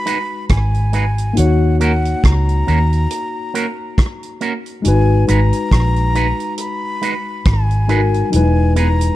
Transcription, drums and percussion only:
0.07 closed hi-hat
0.49 kick, cross-stick, closed hi-hat
0.74 closed hi-hat
0.93 closed hi-hat
1.18 closed hi-hat
1.37 closed hi-hat
1.80 closed hi-hat
2.05 closed hi-hat
2.24 kick, cross-stick, closed hi-hat
2.49 closed hi-hat
2.68 closed hi-hat
2.93 closed hi-hat
3.10 closed hi-hat
3.55 closed hi-hat
3.98 kick, cross-stick, closed hi-hat
4.23 closed hi-hat
4.41 closed hi-hat
4.66 closed hi-hat
4.85 closed hi-hat
5.28 closed hi-hat
5.53 closed hi-hat
5.71 kick, cross-stick, closed hi-hat
5.96 closed hi-hat
6.15 closed hi-hat
6.40 closed hi-hat
6.58 closed hi-hat
7.02 closed hi-hat
7.45 kick, cross-stick, closed hi-hat
7.71 closed hi-hat
7.89 closed hi-hat
8.14 closed hi-hat
8.33 closed hi-hat
8.76 closed hi-hat
9.01 closed hi-hat

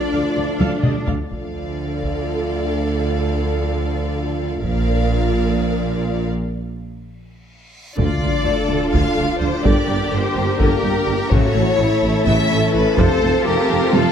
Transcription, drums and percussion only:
0.60 taiko high
0.83 taiko mid
1.07 taiko low
1.31 taiko
2.03 taiko
4.64 taiko
7.98 taiko
8.94 taiko
9.65 taiko
10.60 taiko
11.31 taiko
12.27 taiko
12.98 taiko
13.93 taiko high

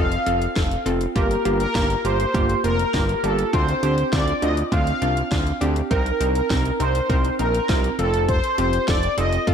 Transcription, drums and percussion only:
0.12 closed hi-hat
0.26 closed hi-hat
0.42 closed hi-hat
0.56 kick, snare, closed hi-hat
0.71 closed hi-hat
0.86 closed hi-hat
1.01 closed hi-hat
1.16 kick, closed hi-hat
1.31 closed hi-hat
1.45 closed hi-hat
1.60 closed hi-hat
1.75 kick, snare, closed hi-hat
1.90 closed hi-hat
2.05 closed hi-hat
2.20 closed hi-hat
2.34 kick, closed hi-hat
2.50 closed hi-hat
2.64 closed hi-hat
2.79 closed hi-hat
2.94 kick, snare, closed hi-hat
3.09 closed hi-hat
3.24 closed hi-hat
3.39 closed hi-hat
3.53 kick, closed hi-hat
3.69 closed hi-hat
3.83 closed hi-hat
3.98 closed hi-hat
4.13 kick, snare, closed hi-hat
4.28 closed hi-hat
4.42 closed hi-hat
4.57 closed hi-hat
4.72 kick, closed hi-hat
4.87 closed hi-hat
5.02 closed hi-hat
5.17 closed hi-hat
5.32 kick, snare, closed hi-hat
5.47 closed hi-hat
5.62 closed hi-hat
5.76 closed hi-hat
5.91 kick, closed hi-hat
6.06 closed hi-hat
6.21 closed hi-hat
6.35 closed hi-hat
6.50 kick, snare, closed hi-hat
6.65 closed hi-hat
6.80 closed hi-hat
6.95 closed hi-hat
7.10 kick, closed hi-hat
7.25 closed hi-hat
7.39 closed hi-hat
7.54 closed hi-hat
7.69 kick, snare, closed hi-hat
7.84 closed hi-hat
7.99 closed hi-hat
8.14 closed hi-hat
8.29 kick, closed hi-hat
8.44 closed hi-hat
8.58 closed hi-hat
8.73 closed hi-hat
8.88 kick, snare, closed hi-hat
9.03 closed hi-hat
9.18 closed hi-hat
9.33 closed hi-hat
9.47 kick, closed hi-hat

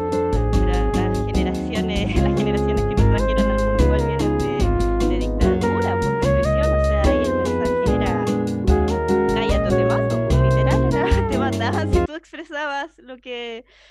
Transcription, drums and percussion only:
0.12 closed hi-hat
0.32 kick, closed hi-hat
0.53 kick, cross-stick, closed hi-hat
0.73 closed hi-hat
0.94 cross-stick, closed hi-hat
1.14 kick, closed hi-hat
1.34 kick, closed hi-hat
1.54 closed hi-hat
1.75 cross-stick, closed hi-hat
1.95 kick, closed hi-hat
2.16 kick, closed hi-hat
2.37 cross-stick, closed hi-hat
2.57 closed hi-hat
2.77 closed hi-hat
2.97 kick, cross-stick, closed hi-hat
3.18 closed hi-hat
3.38 closed hi-hat
3.58 closed hi-hat
3.78 kick, cross-stick, closed hi-hat
3.98 closed hi-hat
4.19 cross-stick, closed hi-hat
4.39 closed hi-hat
4.60 kick, closed hi-hat
4.80 closed hi-hat
5.00 cross-stick, closed hi-hat
5.21 closed hi-hat
5.41 kick, closed hi-hat
5.61 cross-stick, closed hi-hat
5.82 closed hi-hat
6.02 closed hi-hat
6.22 kick, cross-stick, closed hi-hat
6.43 closed hi-hat
6.63 closed hi-hat
6.84 closed hi-hat
7.04 kick, cross-stick, closed hi-hat
7.24 closed hi-hat
7.45 cross-stick, closed hi-hat
7.65 closed hi-hat
7.86 kick, closed hi-hat
8.06 closed hi-hat
8.27 cross-stick, closed hi-hat
8.47 closed hi-hat
8.67 kick, closed hi-hat
8.88 cross-stick, closed hi-hat
9.08 closed hi-hat
9.29 closed hi-hat
9.49 kick, cross-stick, closed hi-hat
9.70 closed hi-hat
9.90 closed hi-hat
10.10 closed hi-hat
10.30 kick, cross-stick, closed hi-hat
10.50 closed hi-hat
10.70 cross-stick, closed hi-hat
10.91 closed hi-hat
11.11 kick, closed hi-hat
11.32 closed hi-hat
11.52 cross-stick, closed hi-hat
11.73 closed hi-hat
11.93 kick, closed hi-hat

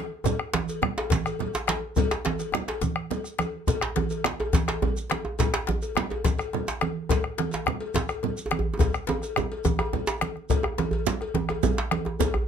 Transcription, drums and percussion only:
0.24 bombo rim, bombo low, cowbell, djembe tone, djembe bass, low conga, shekere
0.39 bombo rim
0.53 bombo rim, djembe slap, high conga
0.69 cowbell, shekere
0.82 bombo rim, djembe tone, low conga
0.98 cowbell, djembe slap
1.10 bombo low, djembe slap, high conga, djembe bass, shekere
1.12 djembe slap
1.26 bombo rim, cowbell, shekere
1.39 bombo rim, cowbell, djembe tone, low conga
1.53 djembe slap, high conga, shekere
1.67 bombo rim, djembe slap, high conga
1.69 cowbell, djembe slap
1.96 bombo low, cowbell, djembe tone, djembe bass, low conga, shekere
2.11 bombo rim, djembe slap, shekere
2.25 cowbell, djembe slap, high conga, shekere
2.39 bombo rim, cowbell, high conga, shekere
2.52 bombo rim, djembe slap, djembe tone, high conga, low conga, shekere
2.68 bombo rim, cowbell, djembe slap
2.81 bombo rim, bombo low, djembe slap, high conga, djembe bass, shekere
2.96 bombo rim
3.11 cowbell, djembe slap, djembe tone, high conga, low conga, shekere
3.24 bombo rim, shekere
3.39 bombo rim, cowbell, djembe slap, high conga, shekere
3.67 bombo rim, bombo low, cowbell, djembe tone, djembe bass, low conga, shekere
3.81 bombo rim, djembe slap
3.96 bombo rim, cowbell, djembe slap, high conga, djembe bass
4.10 cowbell, shekere
4.24 bombo rim, djembe slap, djembe tone, low conga
4.40 cowbell, djembe tone
4.53 bombo low, djembe slap, high conga, djembe bass, shekere
4.68 bombo rim, cowbell, djembe slap, shekere
4.82 bombo rim, cowbell, djembe tone, djembe bass, low conga
4.96 djembe slap, high conga, shekere
5.10 bombo rim, cowbell, djembe slap
5.11 djembe slap, high conga
5.25 djembe tone
5.39 bombo rim, bombo low, cowbell, djembe slap, djembe tone, djembe bass, low conga, shekere
5.54 bombo rim, djembe slap
5.67 bombo rim, djembe slap, high conga, djembe bass
5.82 cowbell, shekere
5.95 bombo rim, djembe slap, djembe tone, low conga
6.10 cowbell, djembe tone
6.24 bombo low, djembe slap, high conga, djembe bass, shekere
6.39 bombo rim, cowbell, shekere
6.53 bombo rim, cowbell, djembe tone, low conga
6.68 djembe slap, high conga, shekere
6.81 bombo rim, cowbell, djembe slap, high conga
7.09 bombo rim, bombo low, cowbell, djembe slap, djembe tone, djembe bass, low conga, shekere
7.24 bombo rim
7.38 bombo rim, cowbell, djembe slap, high conga
7.51 cowbell, djembe slap, shekere
7.66 bombo rim, djembe tone, low conga
7.80 cowbell
7.94 bombo low, djembe slap, high conga, djembe bass, shekere
8.09 bombo rim, cowbell, shekere
8.23 bombo rim, cowbell, djembe tone, low conga
8.37 djembe slap, high conga, shekere
8.46 djembe tone
8.51 bombo rim, cowbell, djembe slap, high conga
8.59 djembe bass
8.74 djembe tone
8.79 bombo low, cowbell, djembe slap, djembe tone, djembe bass, low conga, shekere
8.94 bombo rim, djembe slap, shekere
9.07 bombo rim, cowbell, djembe slap, high conga, djembe tone
9.22 bombo rim, cowbell, shekere
9.36 bombo rim, djembe tone, low conga, shekere
9.38 djembe tone
9.51 cowbell, high conga
9.65 bombo rim, bombo low, djembe slap, djembe tone, high conga, djembe bass, shekere
9.79 bombo rim, cowbell, djembe tone, high conga
9.93 bombo rim, cowbell, djembe slap, djembe tone, high conga, low conga
10.07 djembe slap, high conga, shekere
10.21 bombo rim, cowbell, djembe slap, high conga
10.36 bombo rim, high conga
10.50 bombo rim, bombo low, cowbell, djembe bass, low conga, shekere
10.63 bombo rim, djembe tone
10.78 bombo rim, cowbell, djembe slap, djembe tone, high conga, shekere
10.91 cowbell, djembe slap, djembe bass
11.06 djembe slap, high conga, low conga, shekere
11.21 bombo rim, cowbell, djembe tone
11.34 bombo rim, bombo low, djembe slap, high conga, djembe tone, djembe bass
11.49 bombo rim, cowbell, djembe tone
11.63 bombo rim, cowbell, low conga, djembe bass, shekere
11.77 bombo rim, djembe slap
11.91 bombo rim, cowbell, djembe slap, high conga
12.05 djembe slap, djembe tone
12.20 bombo rim, bombo low, cowbell, djembe tone, djembe bass, low conga, shekere
12.34 bombo rim, djembe bass

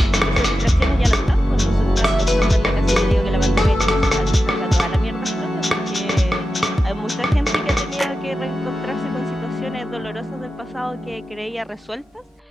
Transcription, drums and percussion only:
0.14 cross-stick, open hi-hat, shaker
0.22 cross-stick
0.36 kick, cross-stick, shaker
0.44 cross-stick, open hi-hat, shaker
0.59 shaker
0.67 kick, shaker
0.82 cross-stick
1.05 kick, shaker
1.13 cross-stick, shaker
1.28 kick
1.59 shaker
1.96 shaker
2.04 cross-stick
2.19 shaker
2.27 shaker
2.42 cross-stick, shaker
2.50 kick, shaker
2.65 cross-stick
2.88 shaker
2.96 cross-stick, shaker
3.11 kick
3.42 shaker
3.57 cross-stick
3.65 kick
3.81 cross-stick, shaker
3.88 cross-stick
4.03 kick, cross-stick, shaker
4.12 cross-stick, shaker
4.27 shaker
4.34 kick, shaker
4.49 cross-stick
4.72 kick, shaker
4.80 cross-stick, shaker
4.95 kick
5.26 shaker
5.63 shaker
5.71 cross-stick
5.86 shaker
5.95 shaker
6.09 cross-stick, shaker
6.17 kick, shaker
6.32 cross-stick
6.55 shaker
6.63 cross-stick, shaker
6.78 kick
7.09 shaker
7.24 cross-stick
7.32 kick
7.47 cross-stick, shaker
7.54 cross-stick
7.69 kick, cross-stick, shaker
7.77 cross-stick, shaker
7.92 shaker
8.01 snare, clap

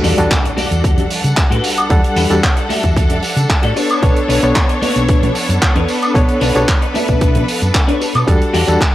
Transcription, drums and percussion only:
0.04 open hi-hat, tambourine
0.18 closed hi-hat, tambourine
0.31 kick, clap, closed hi-hat, tambourine
0.45 closed hi-hat
0.58 open hi-hat, tambourine, high conga
0.72 closed hi-hat, tambourine
0.84 kick, closed hi-hat, tambourine
0.98 closed hi-hat, low conga
1.10 open hi-hat, tambourine
1.24 closed hi-hat, tambourine
1.37 kick, clap, closed hi-hat, tambourine
1.52 closed hi-hat
1.64 open hi-hat, tambourine
1.77 closed hi-hat, tambourine, high woodblock
1.90 kick, closed hi-hat, tambourine
2.04 closed hi-hat
2.16 open hi-hat, tambourine
2.30 closed hi-hat, tambourine, high bongo
2.43 kick, clap, closed hi-hat
2.57 closed hi-hat
2.70 open hi-hat, tambourine, high conga
2.83 kick, closed hi-hat, tambourine
2.96 kick, closed hi-hat, tambourine
3.10 closed hi-hat, low conga
3.23 open hi-hat, tambourine
3.37 closed hi-hat, tambourine
3.50 kick, clap, closed hi-hat
3.63 closed hi-hat
3.76 open hi-hat, tambourine, high bongo
3.90 closed hi-hat, tambourine, high woodblock
4.03 kick, closed hi-hat, tambourine
4.16 closed hi-hat
4.30 open hi-hat, tambourine
4.42 closed hi-hat, tambourine
4.55 kick, clap, closed hi-hat, tambourine
4.69 closed hi-hat
4.82 open hi-hat, tambourine, high conga
4.96 closed hi-hat, tambourine
5.09 kick, closed hi-hat, tambourine
5.23 closed hi-hat, low conga
5.35 open hi-hat, tambourine
5.50 closed hi-hat, tambourine
5.62 kick, clap, closed hi-hat
5.76 closed hi-hat
5.88 open hi-hat, tambourine
6.02 closed hi-hat, tambourine, high woodblock
6.15 kick, closed hi-hat, tambourine
6.29 closed hi-hat
6.41 open hi-hat, tambourine
6.55 closed hi-hat, tambourine, high bongo
6.68 kick, clap, closed hi-hat
6.82 closed hi-hat
6.95 open hi-hat, tambourine, high conga
7.08 kick, closed hi-hat, tambourine
7.21 kick, closed hi-hat, tambourine
7.35 closed hi-hat, low conga
7.48 open hi-hat, tambourine
7.62 closed hi-hat, tambourine
7.74 kick, clap, closed hi-hat
7.89 closed hi-hat
8.01 open hi-hat, tambourine, high bongo
8.15 closed hi-hat, tambourine, high woodblock
8.28 kick, closed hi-hat, tambourine
8.42 closed hi-hat
8.54 open hi-hat, tambourine
8.68 closed hi-hat, tambourine
8.81 kick, clap, closed hi-hat

